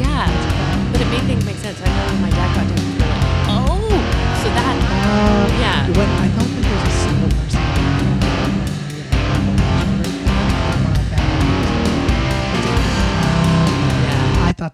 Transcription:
<<
  \new Staff \with { instrumentName = "Distorted electric guitar" } { \clef bass \time 4/4 \key ees \lydian \tempo 4 = 132 r8 <ees, bes, ees>8 <fis, des fis>8 <c, g,>8 <c, g, c>8 <c, g,>8 r4 | <c, g, c>8 <c, g,>8 <f, c f>8 <c, g,>8 r8 <c, g, c>8 <f, c f>8 <c, g,>8 | r8 <ees, bes, ees>8 <fis, des fis>8 <ees, bes, ees>4 <c g c'>4 <bes, f bes>8 | <c, g, c>8 <c, g,>8 <f, c f>8 <c, g,>8 r8 <c, g, c>8 <f, c f>8 <c, g,>8 |
r8 <ees, bes, ees>8 <fis, des fis>8 <c, g,>8 <c, g, c>8 <c, g,>8 r4 | <c, g, c>8 <c, g,>8 <f, c f>8 <c, g,>8 r8 <c, g, c>8 <f, c f>8 <c, g,>8 | r8 <ees, bes, ees>8 <fis, des fis>8 <ees, bes, ees>4 <c g c'>4 <bes, f bes>8 | <c, g, c>1 | }
  \new Staff \with { instrumentName = "Distorted electric guitar" } { \clef bass \time 4/4 \key ees \lydian r8 <ees, bes, ees>8 <fis, des fis>8 <c, g,>8 <c, g, c>8 <c, g,>8 r4 | <c, g, c>8 <c, g,>8 <f, c f>8 <c, g,>8 r8 <c, g, c>8 <f, c f>8 <c, g,>8 | r8 <ees, bes, ees>8 <fis, des fis>8 <ees, bes, ees>4 <c g c'>4 <bes, f bes>8 | <c, g, c>8 <c, g,>8 <f, c f>8 <c, g,>8 r8 <c, g, c>8 <f, c f>8 <c, g,>8 |
r8 <ees, bes, ees>8 <fis, des fis>8 <c, g,>8 <c, g, c>8 <c, g,>8 r4 | <c, g, c>8 <c, g,>8 <f, c f>8 <c, g,>8 r8 <c, g, c>8 <f, c f>8 <c, g,>8 | r8 <ees, bes, ees>8 <fis, des fis>8 <ees, bes, ees>4 <c g c'>4 <bes, f bes>8 | <c, g, c>1 | }
  \new Staff \with { instrumentName = "Distorted electric guitar" } { \clef bass \time 4/4 \key ees \lydian r1 | r1 | r1 | <c, g, c>8 <c, g,>8 <f, c f>8 <c, g,>8 r8 <c, g, c>8 <f, c f>8 <c, g,>8 |
r8 <ees, bes, ees>8 <fis, des fis>8 <c, g,>8 <c, g, c>8 <c, g,>8 r4 | <c, g, c>8 <c, g,>8 <f, c f>8 <c, g,>8 r8 <c, g, c>8 <f, c f>8 <c, g,>8 | r8 <ees, bes, ees>8 <fis, des fis>8 <ees, bes, ees>4 <c g c'>4 <bes, f bes>8 | r1 | }
  \new Staff \with { instrumentName = "Picked electric bass" } { \clef bass \time 4/4 \key ees \lydian r8 ees,,8 fis,,8 c,,8 c,,8 c,,8 r4 | c,,8 c,,8 f,,8 c,,8 r8 c,,8 f,,8 c,,8 | r8 ees,,8 fis,,8 ees,,4 c,4 bes,,8 | c,,8 c,,8 f,,8 c,,8 r8 c,,8 f,,8 c,,8 |
r8 ees,,8 fis,,8 c,,8 c,,8 c,,8 r4 | c,,8 c,,8 f,,8 c,,8 r8 c,,8 f,,8 c,,8 | r8 ees,,8 fis,,8 ees,,4 c,4 bes,,8 | c,,8 c,,8 c,,8 c,,8 c,,8 ees,,8 g,,8 c,,8 | }
  \new DrumStaff \with { instrumentName = "Drums" } \drummode { \time 4/4 <bd cymr>8 <bd cymr>8 <bd cymr>8 cymr8 <bd cymr sn>8 cymr8 cymr8 <cymr sn>8 | <bd cymr>8 cymr8 <bd cymr>8 cymr8 <cymr sn>8 <bd cymr>8 <bd cymr>8 cymr8 | <bd cymr>8 <bd cymr>8 <bd cymr>8 cymr8 <cymr sn>8 <bd cymr>8 cymr8 <bd cymr sn>8 | <bd cymr>8 cymr8 <bd cymr>8 cymr8 <cymr sn>8 <bd cymr>8 <bd cymr>8 <cymr sn>8 |
<bd cymr>8 <bd cymr>8 <bd cymr>8 cymr8 <bd cymr sn>8 cymr8 cymr8 cymr8 | <bd cymr>8 cymr8 <bd cymr>8 cymr8 <cymr sn>8 <bd cymr>8 <bd cymr>8 cymr8 | <bd cymr>8 <bd cymr>8 <bd cymr>8 cymr8 <cymr sn>8 <bd cymr>8 cymr8 sn16 sn16 | <cymc bd>8 <bd cymr>8 cymr8 cymr8 <cymr sn>8 cymr8 cymr8 <bd cymr>8 | }
>>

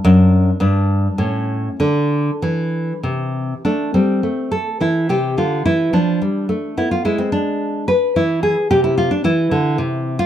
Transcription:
\new Staff \with { instrumentName = "Nylon-string guitar" } { \time 3/4 \key c \mixolydian \tempo 4 = 107 << { d'4 d'4 cis'4 | d'2. | \key a \minor d'8 c'4 a'8 e'8 g'8 | f'8 e'8 d'4. e'16 f'16 |
e'16 c'16 d'4 b'8 e'8 gis'8 | g'16 e'16 f'16 d'16 e'4.~ e'16 f'16 | } \\ { fis,4 g,4 a,4 | d4 e4 c4 | a8 g8 a4 e8 c8 | d8 e8 f8 g8 a8 b8 |
gis2 e4 | c4 e8 d8 c4 | } >> }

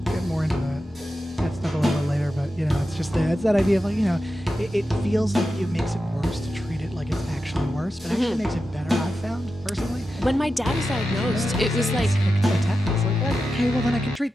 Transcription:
<<
  \new Staff \with { instrumentName = "Distorted electric guitar" } { \clef bass \time 4/4 \key b \minor \tempo 4 = 68 r1 | r1 | r1 | b,,4 d,8 g,4 a,8 cis,4 | }
  \new Staff \with { instrumentName = "Distorted electric guitar" } { \clef bass \time 4/4 \key b \minor r1 | r1 | r1 | b,,4 d,8 g,4 a,8 cis,4 | }
  \new Staff \with { instrumentName = "Picked electric bass" } { \clef bass \time 4/4 \key b \minor b,,,8 e,,4 b,,,8 fis,,4 b,,,8 e,,8 | b,,,4 d,,8 g,,4 a,,8 cis,,4 | b,,,8 e,,4 b,,,8 fis,,4 b,,,8 e,,8 | b,,,4 d,,8 g,,4 a,,8 cis,,4 | }
  \new DrumStaff \with { instrumentName = "Drums" } \drummode { \time 4/4 <hho bd>8 bd8 hho8 bd16 sn16 <hho sn>4 <hho bd>8 bd8 | <hho bd>4 <hho bd>8 bd8 <hho sn>8 bd8 <hho bd>4 | <hho bd>8 bd8 hho8 bd8 <hho sn>4 <hho bd>8 bd8 | <hho bd>4 <hho bd>8 bd8 <hho sn>8 bd8 <hho bd>4 | }
>>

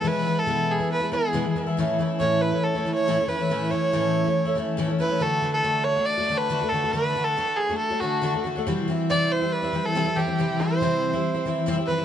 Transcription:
<<
  \new Staff \with { instrumentName = "Fiddle" } { \time 4/4 \key a \major \tempo 4 = 140 b'8. a'8. gis'8 b'8 gis'4 r8 | r4 cis''8 b'8 a'8. cis''8. b'8~ | b'8 cis''2 r4 b'8 | a'8. a'8. cis''8 d''8. b'8. a'8 |
b'8. a'8. gis'8 a'8 fis'4 r8 | r4 d''8 c''8 b'8. a'8. g'8~ | g'8 c''2 r4 b'8 | }
  \new Staff \with { instrumentName = "Twelve-string acoustic guitar" } { \time 4/4 \key a \major <b, e gis b e'>8 <e gis b e'>8 <b, e gis b e'>8. <gis b e'>8 <gis b e'>16 <e gis b e'>8 <b, e gis b e'>16 <gis b e'>16 <e gis b e'>16 <gis b e'>16 | <a, e a cis' e'>8 <e a cis' e'>8 <a, e a cis' e'>8. <a cis' e'>8 <a cis' e'>16 <e a cis' e'>8 <a, e a cis' e'>16 <a cis' e'>16 <e a cis' e'>16 <a cis' e'>16 | <a, e a cis' e'>8 <e a cis' e'>8 <a, e a cis' e'>8. <a cis' e'>8 <a cis' e'>16 <e a cis' e'>8 <a, e a cis' e'>16 <a cis' e'>16 <e a cis' e'>16 <a cis' e'>16 | <d a d' fis'>8 <d a d' fis'>8 <d a d' fis'>8. <a d' fis'>8 <a d' fis'>16 <d a d' fis'>8 <d a d' fis'>16 <a d' fis'>16 <d a d' fis'>16 <a d' fis'>16 |
<d a d' fis'>8 <d a d' fis'>8 <d a d' fis'>8. <a d' fis'>8 <a d' fis'>16 <d a d' fis'>8 <d a d' fis'>16 <a d' fis'>16 <d a d' fis'>16 <a d' fis'>16 | <c e g c' e'>8 <e g c' e'>8 <c e g c' e'>8. <g c' e'>8 <g c' e'>16 <e g c' e'>8 <c e g c' e'>16 <g c' e'>16 <e g c' e'>16 <g c' e'>16 | <c e g c' e'>8 <e g c' e'>8 <c e g c' e'>8. <g c' e'>8 <g c' e'>16 <e g c' e'>8 <c e g c' e'>16 <g c' e'>16 <e g c' e'>16 <g c' e'>16 | }
>>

